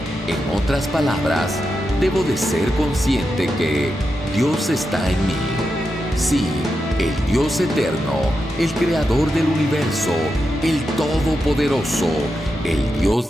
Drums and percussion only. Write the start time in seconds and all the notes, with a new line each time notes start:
0.06 ride
0.31 snare, ride
0.58 kick, ride
0.84 ride
1.10 ride
1.36 snare, ride
1.63 ride
1.89 kick, ride
2.16 ride
2.42 snare, ride
2.68 kick, ride
2.95 kick, ride
3.22 ride
3.48 snare, ride
3.75 ride
4.00 kick, ride
4.27 ride
4.53 snare, ride
4.80 high tom
4.93 snare
5.06 kick, ride, crash
5.33 ride
5.59 snare, ride
5.85 ride
6.12 kick, ride
6.38 ride
6.65 snare, ride
6.91 kick, ride
7.18 kick, ride
7.44 ride
7.70 snare, ride
7.97 ride
8.23 kick, ride
8.50 ride
8.76 snare, ride
9.03 kick, ride
9.29 ride
9.55 ride
9.82 snare, ride
10.08 ride
10.35 kick, ride
10.62 ride
10.88 snare, ride
11.14 kick, ride
11.41 kick, ride
11.68 ride
11.93 snare, ride
12.20 ride
12.46 kick
12.73 kick
13.00 kick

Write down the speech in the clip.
En otras palabras, debo de ser consciente que Dios está en mí. Sí, el Dios eterno, el creador del universo, el todopoderoso, el Dios